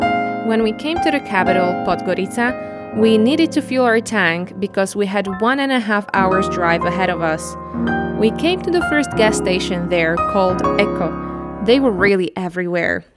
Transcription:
Already playing: A#2 G#3 C4
0.00 D#4 C5 F5
0.96 G5
1.38 A#2 G#3
1.42 C4 D#4
1.46 C5 F5
2.48 D#5
2.93 A2 F#3
2.98 C4 E4 A4
3.02 C5
5.24 F#5 C6
5.30 E6 A6
6.17 D#2 F3
6.23 A#3 D#4
6.29 G4 D#5 D#6
6.81 C5 C6
7.74 D#2 F3
7.80 A#3 D#4
7.86 G4 G5 G6
8.81 F5 F6
9.12 C#2 F3
9.19 B3 D#4
9.25 G#4
10.17 D#5 D#6
10.49 C#2 F3
10.56 B3 D#4
10.62 G#4 C#5 C#6
11.98 C2 D#3
12.04 A#3

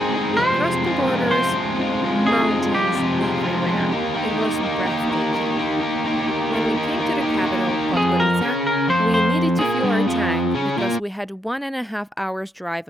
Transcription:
Already playing: G#3 C4 D#4 G#4
0.14 G#3 C4 D#4 G#4
0.37 F2 C3 F3 G#3 C4 F4 C5
0.61 F3 G#3 C4 F4
0.85 F3 G#3 C4 F4
1.06 F3 G#3 C4 F4 A#4
1.11 F2 C3
1.31 F3 G#3 C4 F4 C5
1.54 F2 C3 F3 G#3 C4 F4
1.79 F3 G#3 C4 F4
2.02 G#3 C4 F4
2.06 F3
2.25 F2 C3 F3 G#3 C4 G#4
2.29 F4
2.49 F3 G#3 C4 F4
2.71 F3 G#3 C4 F4 G4
2.95 F2 C3 F3 G#3 C4 F4
3.19 F3 G#3 C4 F4
3.43 F2 C3 F3 G#3 C4 F4
3.67 F3 G#3 C4 F4
3.91 A#3 D#4 G4
3.95 D#3
4.14 D#3 A#3 D#4 G4
4.37 A#3 D#4 G4
4.61 D#3 A#3 D#4 G4
4.85 D#3 A#3 D#4 G4
5.09 D#3 A#3 D#4 G4
5.32 A#3 D#4 G4
5.36 D#3
5.57 D#3 A#3 D#4 G4
5.80 A#3 D#4 G4
6.04 D#3 A#3 D#4 G4
6.28 A#3 D#4 G4
6.52 D#3 A#3 D#4
6.56 G4
6.75 D#3 A#3 D#4 G4
6.99 D#3 A#3 D#4 G4
7.21 D#3 A#3 D#4 G4
7.44 D#3 A#3 D#4 G4
7.69 A#3 D#4 G4
7.93 F2 F3
7.97 G#4
8.20 A#4
8.41 C#3 C#4
8.67 A#4
8.88 F2 F3 C5
9.14 C5
9.58 A#2 A#3 G#4
9.83 G2 G3
10.07 F2 F3
10.54 C#3 C#4
10.77 A#2 A#3

